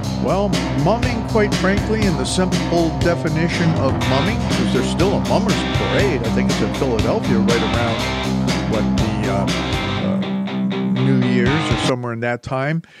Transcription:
<<
  \new Staff \with { instrumentName = "Distorted electric guitar" } { \clef bass \time 4/4 \key c \minor \tempo 4 = 121 r1 | r1 | <c g c'>8 <c g>8 <c g>8 <c g>8 <c g>8 <c g>8 <c g c'>8 <c g c'>8 | <c g>8 <c g>8 <c g>8 <c g>8 <c g>8 <c g>8 <c g c'>8 <aes, ees aes>8 |
<c g c'>8 <c g>8 <c g>8 <c g>8 <c g>8 <c g>8 <c g c'>8 <c g c'>8 | <c g>8 <c g>8 <c g>8 <c g>8 <c g>8 <c g>8 <aes, ees aes>8 <aes, ees aes>8 | }
  \new Staff \with { instrumentName = "Overdriven electric guitar" } { \clef bass \time 4/4 \key c \minor r1 | r1 | <c g c'>8 <c g>8 <c g>8 <c g>8 <c g>8 <c g>8 <c g c'>8 <c g c'>8 | <c g>8 <c g>8 <c g>8 <c g>8 <c g>8 <c g>8 <c g c'>8 <aes, ees aes>8 |
<c g c'>8 <c g>8 <c g>8 <c g>8 <c g>8 <c g>8 <c g c'>8 <c g c'>8 | <c g>8 <c g>8 <c g>8 <c g>8 <c g>8 <c g>8 <aes, ees aes>8 <aes, ees aes>8 | }
  \new Staff \with { instrumentName = "Fingered electric bass" } { \clef bass \time 4/4 \key c \minor c,8 c,8 c,8 c,8 c,8 c,8 c,8 c,8 | c,8 c,8 c,8 c,8 c8 c,8 aes,,8 aes,,8 | c,8 c,8 c,8 c,8 c,8 c,8 c,8 c,8 | c,8 c,8 c,8 c,8 c8 c,8 c,8 aes,,8 |
c,8 c,8 c,8 c,8 c,8 c,8 c,8 g,,8 | r1 | }
  \new DrumStaff \with { instrumentName = "Drums" } \drummode { \time 4/4 hh8 hh8 <hh sn>8 hh8 <hh bd>8 hh8 <hh sn>8 <hh bd>8 | <hh bd>8 hh8 <hh sn>8 hh8 <hh bd>8 hh8 sn16 tommh16 toml16 tomfh16 | hh8 hh16 sn16 <hh sn>8 hh8 <hh bd>8 hh8 <hh sn>8 <hh bd>8 | <hh bd>8 hh8 <hh sn>8 hh8 <hh bd>8 hh8 <hh sn>8 <hh bd>16 sn16 |
hh8 hh8 <hh sn>8 hh8 <hh bd>8 hh8 <hh sn>8 <hh bd>8 | r4 r4 r4 bd8 bd16 sn16 | }
>>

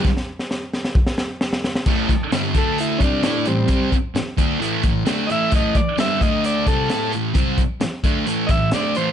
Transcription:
<<
  \new Staff \with { instrumentName = "Transistor combo organ" } { \time 4/4 \key a \minor \tempo 4 = 131 r1 | r4. a'8 e'8 <cis' d'>4 <g c'>8~ | <g c'>8 r2. <dis'' e''>8 | dis''8 d''8 e''8 dis''8 d''8 a'4 r8 |
r2 r8 <dis'' e''>8 d''8 c''8 | }
  \new Staff \with { instrumentName = "Distorted electric guitar" } { \clef bass \time 4/4 \key a \minor r1 | <a, e a>8 r8 <g, d g>8 <d a d'>4 <c g c'>8 <a e' a'>8 <a, e>8 | <c g c'>8 r4 <d a d'>8 <a, e a>8 <a, e>8 <d a d'>8 <a, e a>8 | <a, e a>8 r8 <g, d g>8 <d a d'>4 <c g c'>8 <a e' a'>8 <a, e>8 |
<c g c'>8 r4 <d a d'>8 <a, e a>8 <a, e>8 <d a d'>8 <a, e a>8 | }
  \new DrumStaff \with { instrumentName = "Drums" } \drummode { \time 4/4 <bd sn>16 sn8 sn16 sn8 sn16 sn16 bd16 sn16 sn8 sn16 sn16 sn16 sn16 | <cymc bd>8 <hh bd>8 <hh sn>8 <hh bd>8 hh8 <hh bd>8 <hh sn>8 hh8 | <hh bd>8 <hh bd>8 <hh sn>8 <hh bd>8 hh8 <hh bd>8 <hh sn>8 hh8 | <hh bd>8 <hh bd>8 <hh sn>8 <hh bd>8 hh8 <hh bd>8 <hh sn>8 hh8 |
<hh bd>8 <hh bd>8 <hh sn>8 <hh bd>8 hh8 <hh bd>8 <hh sn>8 hh8 | }
>>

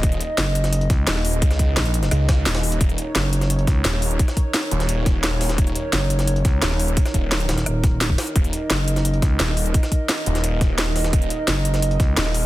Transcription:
<<
  \new Staff \with { instrumentName = "Analog synth pad" } { \time 4/4 \key ees \minor \tempo 4 = 173 << { ees''1~ | ees''1 | des''1~ | des''1~ |
des''1~ | des''1 | ees''1~ | ees''1~ |
ees''1 | } \\ { <ees' bes'>1~ | <ees' bes'>1~ | <ees' bes'>1~ | <ees' bes'>1~ |
<ees' bes'>1~ | <ees' bes'>1~ | <ees' bes'>1~ | <ees' bes'>1~ |
<ees' bes'>1 | } >> }
  \new Staff \with { instrumentName = "FM bass" } { \clef bass \time 4/4 \key ees \minor r4 ges,,4. des,8 r4 | r4 bes,,4 r2 | r4 ges,,4. des,8 r4 | r1 |
r4 ges,,4. des,8 r4 | r4. ees,,8 ees,,4. r8 | r4 ges,,4. des,8 r4 | r1 |
r4 ges,,4. des,8 r4 | }
  \new Staff \with { instrumentName = "Detuned saw bass" } { \clef bass \time 4/4 \key ees \minor ees,,8 r2 r8 ees,,4 | des,4 r4 des,4 ees,,4 | ees,,8 r2 r8 ees,,4 | r4. ees,,2~ ees,,8 |
ees,,8 r2 r8 ees,,4 | r8 ees,,4 r2 r8 | ees,,8 r2 r8 ees,,4 | r4. ees,,2~ ees,,8 |
ees,,8 r2 r8 ees,,4 | }
  \new DrumStaff \with { instrumentName = "Drums" } \drummode { \time 4/4 <hh bd>16 hh16 hh8 <hh sn>8 hh16 <hh sn>16 hh16 hh16 <hh bd sn>8 <hh sn>16 <ss sn>16 <hh hho>16 hh16 | <hh bd>16 <hh ss sn>16 <hh bd>8 <hh sn>16 hh16 hh16 <hh sn>16 <hh ss>8 <hh bd sn>8 <hh sn>16 <hh sn>16 hho16 hh16 | <hh bd>16 hh16 hh8 <hh sn>8 hh16 <hh sn>16 hh16 hh16 <hh bd sn>8 <hh sn>16 <ss sn>16 <hh hho>16 hh16 | <hh bd>16 <hh ss sn>16 <hh bd>8 <hh sn>16 hh16 hh16 <hh sn>16 hh8 <hh bd sn>8 <hh sn>8 <hh hho sn>16 <hh sn>16 |
<hh bd>16 hh16 hh8 <hh sn>8 hh16 <hh sn>16 hh16 hh16 <hh bd sn>8 <hh sn>16 <ss sn>16 <hh hho>16 hh16 | <hh bd>16 <hh ss sn>16 <hh bd>8 <hh sn>16 hh16 <hh sn>16 <hh sn>16 <hh ss>8 <hh bd sn>8 <hh sn>16 bd16 <hh hho sn>16 hh16 | <hh bd>16 hh16 hh8 <hh sn>8 hh16 <hh sn>16 hh16 hh16 <hh bd sn>8 <hh sn>16 <ss sn>16 <hh hho>16 hh16 | <hh bd>16 <hh ss sn>16 <hh bd>8 <hh sn>16 hh16 hh16 <hh sn>16 hh8 <hh bd sn>8 <hh sn>8 <hh hho sn>16 <hh sn>16 |
<hh bd>16 hh16 hh8 <hh sn>8 hh16 <hh sn>16 hh16 hh16 <hh bd sn>8 <hh sn>16 <ss sn>16 <hh hho>8 | }
>>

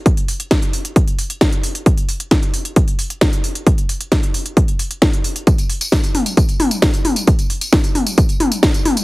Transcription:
\new DrumStaff \with { instrumentName = "Drums" } \drummode { \time 4/4 \tempo 4 = 133 <hh bd>16 hh16 hho16 hh16 <hh bd sn>16 hh16 hho16 hh16 <hh bd>16 hh16 hho16 hh16 <hh bd sn>16 hh16 hho16 hh16 | <hh bd>16 hh16 hho16 hh16 <hh bd sn>16 hh16 hho16 hh16 <hh bd>16 hh16 hho16 hh16 <hh bd sn>16 hh16 hho16 hh16 | <hh bd>16 hh16 hho16 hh16 <hh bd sn>16 hh16 hho16 hh16 <hh bd>16 hh16 hho16 hh16 <hh bd sn>16 hh16 hho16 hh16 | <hh bd tamb>16 <hh tamb>16 hho16 <hh tamb>16 <hh bd sn>16 <hh tamb>16 <hho toml>16 <hh tamb>16 <hh bd tamb>16 <hh tamb>16 <hho toml>16 <hh tamb>16 <hh bd sn tamb>16 <hh tamb>16 <hho toml>16 <hh tamb>16 |
<hh bd tamb>16 <hh tamb>16 hho16 <hh tamb>16 <hh bd sn>16 <hh tamb>16 <hho toml>16 <hh tamb>16 <hh bd tamb>16 <hh tamb>16 <hho toml>16 <hh tamb>16 <hh bd sn tamb>16 <hh tamb>16 <hho toml>16 <hh tamb>16 | }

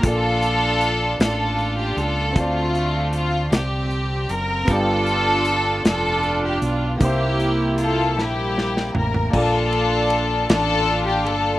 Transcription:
<<
  \new Staff \with { instrumentName = "Grand piano" } { \time 6/8 \key bes \lydian \tempo 4. = 52 <bes f' a' d''>2. | <c' f' d'' a''>2. | <b f' g' d''>2. | <bes ees' g' c'' e''>2. |
<bes d' f' a' d''>2. | }
  \new Staff \with { instrumentName = "Grand piano" } { \clef bass \time 6/8 \key bes \lydian bes,4. r4. | d4. r4. | g,4. r4. | c4. r4. |
bes,4. r4. | }
  \new Staff \with { instrumentName = "String section" } { \time 6/8 \key bes \lydian << { a'4. a'8. g'16 a'8 | f'4 f'8 g'4 bes'8 | a'4. a'8. g'16 f'8 | g'4 <f' a'>8 <e' g'>4 bes'8 |
a'4. a'8. g'16 a'8 | } \\ { <d' f'>4. <d' f'>4. | <a c'>4. c'4. | <d' f'>4. <d' f'>4. | <bes e'>4. <g bes e'>4. |
<d' f'>4. <d' f'>4. | } >> }
  \new Staff \with { instrumentName = "Fingered electric bass" } { \clef bass \time 6/8 \key bes \lydian bes,,4. a,,4 des,8 | d,4. c,4 ges,,8 | g,,4. f,,4 b,,8 | c,4. bes,,4 a,,8 |
bes,,4. a,,4 g,,8 | }
  \new DrumStaff \with { instrumentName = "Drums" } \drummode { \time 6/8 <hh bd>8 hh8 hh8 <hh sn>8 hh8 hh8 | <hh bd>8 hh8 hh8 <hh sn>8 hh8 hh8 | <hh bd>8 hh8 hh8 <hh sn>8 hh8 hh8 | <hh bd>8 hh8 hh8 sn8 sn16 sn16 tomfh16 tomfh16 |
<cymc bd>8 cymr8 cymr8 <cymr sn>8 cymr8 cymr8 | }
>>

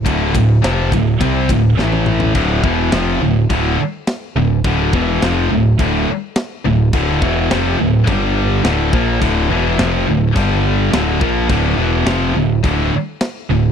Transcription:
<<
  \new Staff \with { instrumentName = "Distorted electric guitar" } { \clef bass \time 4/4 \key d \minor \tempo 4 = 105 <d, a, d>8 <d, a,>8 <f, c f>8 <d, a,>8 <c g c'>8 <d, a,>8 <a, e a>4 | <d, a, d>8 <e, b, e>8 <f, c f>8 <d, a,>8 <d, a, d>8 r4 <d, a,>8 | <d, a, d>8 <e, b, e>8 <f, c f>8 <d, a,>8 <d, a, d>8 r4 <d, a,>8 | <d, a, d>8 <e, b, e>8 <f, c f>8 <d, a,>8 <g, d g>4 <d, a, d>8 <bes, f bes>8 |
<d, a, d>8 <e, b, e>8 <f, c f>8 <d, a,>8 <g, d g>4 <d, a, d>8 <bes, f bes>8 | <d, a, d>8 <e, b, e>8 <f, c f>8 <d, a,>8 <d, a, d>8 r4 <d, a,>8 | }
  \new Staff \with { instrumentName = "Distorted electric guitar" } { \clef bass \time 4/4 \key d \minor <d, a, d>8 <d, a,>8 <f, c f>8 <d, a,>8 <c g c'>8 <d, a,>8 <a, e a>4 | <d, a, d>8 <e, b, e>8 <f, c f>8 <d, a,>8 <d, a, d>8 r4 <d, a,>8 | <d, a, d>8 <e, b, e>8 <f, c f>8 <d, a,>8 <d, a, d>8 r4 <d, a,>8 | <d, a, d>8 <e, b, e>8 <f, c f>8 <d, a,>8 <g, d g>4 <d, a, d>8 <bes, f bes>8 |
<d, a, d>8 <e, b, e>8 <f, c f>8 <d, a,>8 <g, d g>4 <d, a, d>8 <bes, f bes>8 | <d, a, d>8 <e, b, e>8 <f, c f>8 <d, a,>8 <d, a, d>8 r4 <d, a,>8 | }
  \new Staff \with { instrumentName = "Picked electric bass" } { \clef bass \time 4/4 \key d \minor d,,8 d,,8 f,,8 d,,8 c,8 d,,8 a,,4 | d,,8 e,,8 f,,8 d,,8 d,,8 r4 d,,8 | d,,8 e,,8 f,,8 d,,8 d,,8 r4 d,,8 | d,,8 e,,8 f,,8 d,,8 g,,4 d,,8 bes,,8 |
d,,8 e,,8 f,,8 d,,8 g,,4 d,,8 bes,,8 | d,,8 e,,8 f,,8 d,,8 d,,8 r4 d,,8 | }
  \new DrumStaff \with { instrumentName = "Drums" } \drummode { \time 4/4 <bd cymr>8 <bd cymr>8 <cymr sn>8 <bd cymr>8 <bd cymr>8 <bd cymr>8 sn16 tommh16 toml16 tomfh16 | <cymc bd>8 bd8 <cymc sn>4 <cymc bd>4 <cymc sn>4 | <cymc bd>8 bd8 <cymc sn>4 <cymc bd>4 <cymc sn>4 | <cymc bd>8 bd8 <cymc sn>4 <cymc bd>4 <cymc sn>8 bd8 |
<cymc bd>4 <cymc sn>4 <cymc bd>4 <cymc sn>8 bd8 | <cymc bd>4 <cymc sn>4 <cymc bd>4 <cymc sn>4 | }
>>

